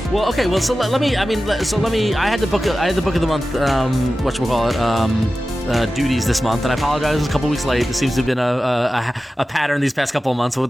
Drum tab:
HH |xxoxxxoxxxoxxxox|xxoxxxoxxxoxxxox|xxoxxxoxxxoxxxox|xxoxxxoxxxoxxxox|
SD |----o-------o---|----o-------o---|----o-------o---|----o-------o---|
BD |o---o---o---o---|o---o--oo---o---|o---o---o---o---|o---o--oo---o---|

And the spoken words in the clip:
Well, okay. Well, so let, let me. I mean, so let me. I had the book. I had the book of the month. Um, what should we call it? Um, uh, duties this month, and I apologize. It was a couple weeks late. This seems to have been a, a a pattern these past couple of months with